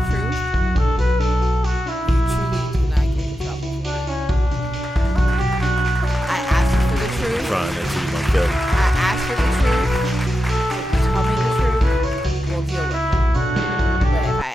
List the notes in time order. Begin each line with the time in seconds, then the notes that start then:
Already playing: F#4
0.09 B2 D4, closed hi-hat
0.32 closed hi-hat
0.53 F#2 E4, kick, closed hi-hat
0.75 B1 D4 A4, kick, closed hi-hat
0.97 B1 F#4 B4, closed hi-hat
1.19 D4 A4, closed hi-hat
1.42 F#4, closed hi-hat
1.64 F#4, closed hi-hat
1.86 D4 E4, closed hi-hat
2.08 B1 E4, kick, closed hi-hat
2.30 F#4, closed hi-hat
2.51 B2 G4, closed hi-hat
2.74 C#2 F#4, kick, closed hi-hat
2.97 C#2 E4, kick, closed hi-hat
3.18 E4, closed hi-hat
3.40 C#2 F#4, closed hi-hat
3.62 E4, closed hi-hat
3.85 D4 F#4, closed hi-hat
4.07 C#4 E4, closed hi-hat
4.29 B1 D4 F#4, kick, closed hi-hat
4.51 B2 D4, closed hi-hat
4.73 closed hi-hat
4.96 F#2 E4, kick, closed hi-hat
5.16 B1 D4 F#4, kick, closed hi-hat
5.38 B1 F#4 G4, closed hi-hat
5.60 D4 F#4, closed hi-hat
5.84 F#4, closed hi-hat
6.03 D4, closed hi-hat
6.27 C#4 D4, closed hi-hat
6.51 B1 E4, kick, closed hi-hat
6.73 F#4, kick, closed hi-hat
6.96 B2 G4, closed hi-hat
7.17 C#2 F#4, closed hi-hat
7.39 C#2 E4, closed hi-hat
7.61 E4, closed hi-hat
7.83 C#2 F#4, closed hi-hat
8.06 E4, closed hi-hat
8.28 F#4, kick, closed hi-hat
8.50 E4, closed hi-hat
8.72 B1 D4 F#4 A4 C#5, kick, closed hi-hat
8.94 B2 D4, closed hi-hat
9.17 closed hi-hat
9.38 F#2 D4 E4 F#4 A4 B4, kick, closed hi-hat
9.60 B1 D4 A4, kick, closed hi-hat
9.82 B1 F#4 B4, closed hi-hat
10.03 D4, closed hi-hat
10.27 F#4, closed hi-hat
10.49 A4, closed hi-hat
10.71 D4 G4, closed hi-hat
10.92 B1 E4 A4, kick, closed hi-hat
11.15 F#4, closed hi-hat
11.36 B2 C#4 E4 G4 A4 C#5, closed hi-hat
11.59 C#2 F#4, kick, closed hi-hat
11.80 C#2 C#4 E4 A4 B4 C#5, kick, closed hi-hat
12.03 E4 C#5, closed hi-hat
12.24 C#2 F#4, closed hi-hat
12.46 E4, closed hi-hat
12.69 F#4, closed hi-hat
12.91 E4, closed hi-hat
13.12 B1 F#4, kick, closed hi-hat
13.34 B2 D4 F#4 A4 C#5, closed hi-hat
13.56 snare, closed hi-hat
13.79 F#2 E4, kick, closed hi-hat
14.00 B1 D4 F#4 A4 C#5, kick, closed hi-hat
14.04 G4
14.23 B1 F#4 A4, closed hi-hat